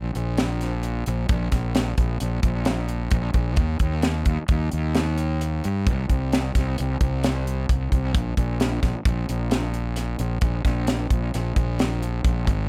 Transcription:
Already playing: fingered electric bass A#1
0.15 fingered electric bass A#1, closed hi-hat
0.37 snare, closed hi-hat
0.61 snare, closed hi-hat
0.83 closed hi-hat
1.06 fingered electric bass A#1, closed hi-hat
1.29 fingered electric bass A#1, kick, closed hi-hat
1.52 fingered electric bass A#1, kick, snare, closed hi-hat
1.75 snare, closed hi-hat
1.98 fingered electric bass A#1, kick, closed hi-hat
2.20 fingered electric bass A#1, closed hi-hat
2.43 fingered electric bass A#1, kick, closed hi-hat
2.65 snare, closed hi-hat
2.88 closed hi-hat
3.11 fingered electric bass A#1, kick, closed hi-hat
3.34 fingered electric bass A#1, kick, closed hi-hat
3.56 fingered electric bass D#2, kick, closed hi-hat
3.79 fingered electric bass D#2, kick, closed hi-hat
4.02 snare, closed hi-hat
4.25 fingered electric bass D#2, kick, closed hi-hat
4.48 fingered electric bass D#2, kick, closed hi-hat
4.71 fingered electric bass D#2, closed hi-hat
4.95 snare, closed hi-hat
5.18 closed hi-hat
5.41 closed hi-hat
5.64 fingered electric bass G2, closed hi-hat
5.87 fingered electric bass C2, kick, closed hi-hat
6.09 fingered electric bass C2, kick, closed hi-hat
6.32 snare, closed hi-hat
6.55 fingered electric bass C2, kick, snare, closed hi-hat
6.78 fingered electric bass C2, closed hi-hat
7.01 fingered electric bass C2, kick, closed hi-hat
7.24 snare, closed hi-hat
7.47 closed hi-hat
7.69 fingered electric bass C2, kick, closed hi-hat
7.92 fingered electric bass C2, kick, closed hi-hat
8.15 fingered electric bass A#1, kick, closed hi-hat
8.37 fingered electric bass A#1, kick, closed hi-hat
8.60 snare, closed hi-hat
8.83 fingered electric bass A#1, kick, snare, closed hi-hat
9.05 fingered electric bass A#1, kick, closed hi-hat
9.29 fingered electric bass A#1, closed hi-hat
9.51 snare, closed hi-hat
9.74 closed hi-hat
9.96 snare, closed hi-hat
10.19 fingered electric bass A#1, closed hi-hat
10.41 fingered electric bass A#1, kick, closed hi-hat
10.65 fingered electric bass A#1, kick, snare, closed hi-hat
10.87 snare, closed hi-hat
11.10 fingered electric bass A#1, kick, closed hi-hat
11.34 fingered electric bass A#1, snare, closed hi-hat
11.56 fingered electric bass A#1, kick, closed hi-hat
11.79 snare, closed hi-hat
12.03 closed hi-hat
12.24 fingered electric bass A#1, kick, closed hi-hat
12.47 fingered electric bass G#1, kick, closed hi-hat

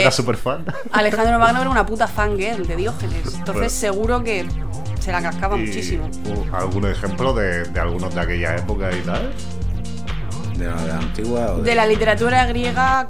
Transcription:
1.24 acid bass F2, analog synth pad F2 F3 C4, string section F4, kick, closed hi-hat, shaker
1.37 acid bass G#2, string section C5
1.48 acid bass F3, shaker
1.59 acid bass F3, closed hi-hat, shaker
1.71 kick, closed hi-hat, shaker
1.89 string section F5
1.95 shaker
2.07 closed hi-hat, shaker
2.17 acid bass F2, kick, closed hi-hat, shaker
2.30 acid bass G#2
2.41 shaker
2.53 acid bass F3, closed hi-hat, shaker
2.64 acid bass D#3, string section C6, kick, closed hi-hat, shaker
2.76 acid bass F2
2.87 acid bass F3, shaker
3.00 acid bass G#2, closed hi-hat, shaker
3.11 acid bass F2, kick, closed hi-hat, shaker
3.23 acid bass G#2
3.33 acid bass F3, shaker
3.46 acid bass F3, closed hi-hat, shaker
3.57 kick, closed hi-hat, shaker
3.80 shaker
3.92 closed hi-hat, shaker
4.04 acid bass F2, kick, closed hi-hat, shaker
4.16 acid bass G#2
4.27 shaker
4.39 acid bass F3, closed hi-hat, shaker
4.50 acid bass D#3, kick, closed hi-hat, shaker
4.62 acid bass F2
4.73 acid bass F3, shaker
4.85 acid bass G#2, closed hi-hat, shaker
4.96 acid bass F2, kick, closed hi-hat, shaker
5.09 acid bass G#2
5.19 acid bass F3, shaker
5.31 acid bass F3, closed hi-hat, shaker
5.43 kick, closed hi-hat, shaker
5.66 shaker
5.78 closed hi-hat, shaker
5.89 acid bass F2, kick, closed hi-hat, shaker
6.02 acid bass G#2
6.13 shaker
6.25 acid bass F3, closed hi-hat, shaker
6.36 acid bass D#3, kick, closed hi-hat, shaker
6.48 acid bass F2
6.60 acid bass F3, shaker
6.71 acid bass G#2, closed hi-hat, shaker
6.82 acid bass F2, kick, closed hi-hat, shaker
6.95 acid bass G#2
7.06 acid bass F3, shaker
7.18 acid bass F3, closed hi-hat, shaker
7.28 kick, closed hi-hat, shaker
7.52 shaker
7.64 closed hi-hat, shaker
7.75 acid bass F2, kick, closed hi-hat, shaker
7.88 acid bass G#2
7.99 acid bass F3, shaker
8.11 acid bass F3, closed hi-hat, shaker
8.22 acid bass F2, kick, closed hi-hat, shaker
8.34 acid bass F2
8.45 acid bass A#2, shaker
8.57 acid bass F2, closed hi-hat, shaker
8.69 acid bass F2, analog synth pad A#3, kick, closed hi-hat, shaker
8.81 acid bass G#2
8.92 acid bass F3, clap, open hi-hat, shaker
9.04 acid bass F3, closed hi-hat, shaker
9.15 acid bass F3, kick, clap, closed hi-hat, shaker
9.39 open hi-hat, shaker
9.51 closed hi-hat, shaker
9.62 acid bass F2, kick, closed hi-hat, shaker
9.74 acid bass G#2
9.85 open hi-hat, shaker
9.97 closed hi-hat, shaker
10.08 acid bass D#3, string section D#6, kick, clap, closed hi-hat, shaker
10.20 acid bass F2
10.31 acid bass F3, open hi-hat, shaker
10.43 acid bass G#2, closed hi-hat, shaker
10.54 acid bass F2, kick, closed hi-hat, shaker
10.67 acid bass G#2
10.78 acid bass F3, open hi-hat, shaker
10.90 acid bass F3, closed hi-hat, shaker
11.01 acid bass F3, kick, clap, closed hi-hat, shaker
11.24 open hi-hat, shaker
11.36 closed hi-hat, shaker
11.48 acid bass F2, kick, closed hi-hat, shaker
11.60 acid bass G#2
11.71 open hi-hat, shaker
11.83 closed hi-hat, shaker
11.93 acid bass D#3, kick, clap, closed hi-hat, shaker
12.07 acid bass F2
12.17 acid bass F3, open hi-hat, shaker
12.30 acid bass G#2, closed hi-hat, shaker
12.40 acid bass F2, kick, closed hi-hat, shaker
12.53 acid bass G#2
12.64 acid bass F3, clap, open hi-hat, shaker
12.76 acid bass F3, closed hi-hat, shaker
12.87 acid bass F3, kick, clap, closed hi-hat, shaker

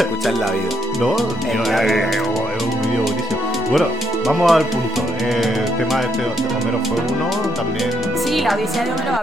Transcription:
Already playing: ambient pad A3 E4 B4, analog polysynth E4, string section A4 E5 B5
0.12 synth arpeggio sound E4
0.23 synth arpeggio sound A3, analog polysynth G4, open hi-hat
0.35 closed hi-hat
0.47 synth arpeggio sound A3, closed hi-hat
0.59 synth arpeggio sound E4
0.71 synth arpeggio sound C4, open hi-hat
0.83 synth arpeggio sound E4, closed hi-hat
0.94 synth arpeggio sound A3, closed hi-hat
1.18 synth stab C3 A3 B3, synth arpeggio sound A3, open hi-hat
1.30 synth arpeggio sound E4, closed hi-hat
1.42 synth arpeggio sound C4, closed hi-hat
1.54 synth arpeggio sound E4
1.65 synth stab C3 A3 B3, synth arpeggio sound A3, open hi-hat
1.77 synth stab C3 A3 B4, closed hi-hat
1.89 synth arpeggio sound A3, analog polysynth E4, closed hi-hat
2.01 synth arpeggio sound E4
2.12 synth arpeggio sound C4, open hi-hat
2.24 synth arpeggio sound E4, closed hi-hat
2.36 synth arpeggio sound A3, closed hi-hat
2.60 synth arpeggio sound A3, analog polysynth C4, open hi-hat
2.72 synth arpeggio sound E4, closed hi-hat
2.83 synth arpeggio sound C4, closed hi-hat
2.95 synth arpeggio sound E4
3.07 synth arpeggio sound A3, open hi-hat
3.19 closed hi-hat
3.31 synth arpeggio sound A3, analog polysynth F#4, closed hi-hat
3.42 synth arpeggio sound E4
3.54 synth arpeggio sound C4, open hi-hat
3.66 synth arpeggio sound E4, closed hi-hat
3.78 synth arpeggio sound A3, closed hi-hat
4.01 synth arpeggio sound A3, analog polysynth A4, open hi-hat
4.13 synth arpeggio sound E4, closed hi-hat
4.25 synth arpeggio sound C4, closed hi-hat
4.37 synth arpeggio sound E4
4.49 synth arpeggio sound A3, open hi-hat
4.60 closed hi-hat
4.72 synth arpeggio sound A3, closed hi-hat
4.84 synth arpeggio sound E4
4.96 synth stab C3 A3 B3, synth arpeggio sound C4, open hi-hat
5.08 synth arpeggio sound E4, closed hi-hat
5.19 synth arpeggio sound A3, closed hi-hat
5.31 closed hi-hat
5.43 synth stab C3 A3 B3, synth arpeggio sound A3, open hi-hat
5.55 synth stab C3 A3 B3, synth arpeggio sound E4, closed hi-hat
5.67 synth arpeggio sound C4, analog polysynth E4, closed hi-hat
5.79 synth arpeggio sound E4
5.90 synth arpeggio sound A3, open hi-hat
6.02 closed hi-hat
6.14 synth arpeggio sound A3, closed hi-hat
6.26 synth arpeggio sound E4
6.38 analog polysynth C4, synth arpeggio sound C4, open hi-hat
6.49 synth stab C3 A3 B4, synth arpeggio sound E4, closed hi-hat
6.61 synth arpeggio sound A3, closed hi-hat
6.85 synth arpeggio sound A3, open hi-hat
6.97 synth stab E3 G3 B3, synth arpeggio sound E4, closed hi-hat
7.08 ambient pad E3 G3 B3 F#5, synth arpeggio sound A3, string section B3, analog polysynth G4, closed hi-hat, riser
7.20 string section G3
7.32 synth arpeggio sound A3, open hi-hat
7.44 synth arpeggio sound E4, closed hi-hat, mid tom
7.56 synth arpeggio sound B3, closed hi-hat
7.68 synth arpeggio sound E4
7.79 synth arpeggio sound A3, analog polysynth B4, open hi-hat
7.91 closed hi-hat
8.03 synth arpeggio sound A3, closed hi-hat, mid tom
8.15 synth arpeggio sound E4
8.27 synth arpeggio sound B3, open hi-hat
8.39 synth arpeggio sound E4, closed hi-hat
8.50 synth arpeggio sound A3, clap, closed hi-hat
8.62 mid tom
8.74 synth stab E3 G3 B3, synth arpeggio sound A3, open hi-hat
8.86 synth arpeggio sound E4, closed hi-hat
8.97 synth arpeggio sound B3, closed hi-hat
9.09 synth arpeggio sound E4

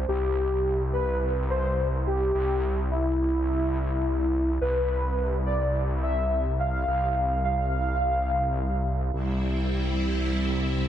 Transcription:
0.08 detuned saw bass C2, soft synth lead G4
0.93 soft synth lead B4
1.50 soft synth lead C5
2.07 soft synth lead G4
2.35 detuned saw bass C2
2.91 soft synth lead E4
4.61 detuned saw bass C2, soft synth lead B4
5.46 soft synth lead D5
6.03 soft synth lead E5
6.59 soft synth lead F5
6.87 detuned saw bass C2
7.44 soft synth lead F5
9.14 detuned saw bass C2, string machine G3 C4 E4

